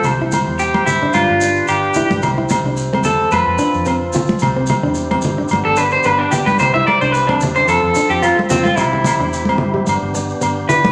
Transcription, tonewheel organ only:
0.04 1.13 E4 medium
0.04 1.13 G4 medium
0.04 1.13 C5 medium
1.14 2.22 D4 medium
1.14 3.30 G4 medium
1.14 2.22 B4 medium
2.22 4.39 C4 medium
2.22 3.31 E4 medium
3.32 4.41 F4 medium
3.32 4.40 A4 medium
4.41 5.50 C4 medium
4.41 5.50 E4 medium
4.41 5.50 G4 medium
5.52 6.59 B3 medium
5.52 6.60 D4 medium
5.52 7.68 G4 medium
6.61 8.77 C4 medium
6.61 7.69 E4 medium
7.69 8.77 F4 medium
7.69 8.78 A4 medium
8.78 9.86 C4 medium
8.78 9.87 E4 medium
8.78 10.92 G4 medium
9.86 10.92 B3 medium
9.86 10.92 D4 medium

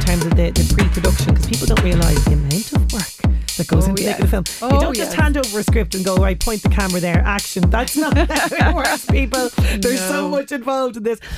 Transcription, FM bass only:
0.00 0.14 G1 medium
0.56 0.65 D#2 medium
0.70 0.77 A#1 medium
1.05 1.14 C2 medium
1.68 1.74 G1 loud
1.92 1.99 G1 loud
2.02 2.12 G1 loud
2.16 2.23 G1 medium

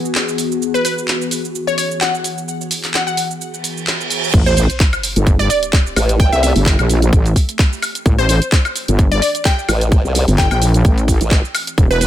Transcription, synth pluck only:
0.74 0.81 B4 medium
0.85 0.93 B4 medium
1.67 1.74 C#5 medium
1.78 1.86 C#5 medium
2.01 2.15 F#5 medium
2.94 3.02 F#5 medium
3.07 3.14 F#5 medium
4.46 4.53 C5 medium
4.57 4.65 C5 medium
5.39 5.46 D5 medium
5.50 5.58 D5 medium
6.20 6.30 G5 medium
6.33 6.39 E5 medium
6.43 6.51 E5 medium
8.19 8.25 C5 medium
8.29 8.37 C5 medium
9.12 9.18 D5 medium
9.22 9.30 D5 medium
9.45 9.59 G5 loud
10.38 10.46 G5 medium
10.51 10.58 G5 medium
11.91 11.97 B4 medium
12.01 12.06 B4 medium

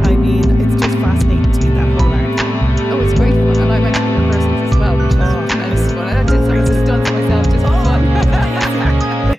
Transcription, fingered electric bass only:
0.05 0.75 A1 loud
0.83 muted fingered electric bass stroke soft
1.06 1.40 E2 medium
1.61 1.96 C2 loud
2.00 2.20 B1 medium
2.39 muted fingered electric bass stroke soft
2.61 2.76 C2 medium
3.00 3.15 G1 medium
3.17 3.86 A1 loud
3.94 muted fingered electric bass stroke soft
4.17 4.52 E2 medium
4.72 5.07 C2 medium
5.11 5.31 C2 medium
5.50 muted fingered electric bass stroke medium
5.73 5.87 A1 medium
6.12 6.27 G1 medium
6.28 6.98 A#1 loud
7.06 muted fingered electric bass stroke soft
7.29 7.64 F2 medium
7.84 8.19 C#2 loud
8.23 8.43 C2 medium
8.62 muted fingered electric bass stroke soft
8.84 8.99 C#2 medium
9.24 9.33 G#1 medium

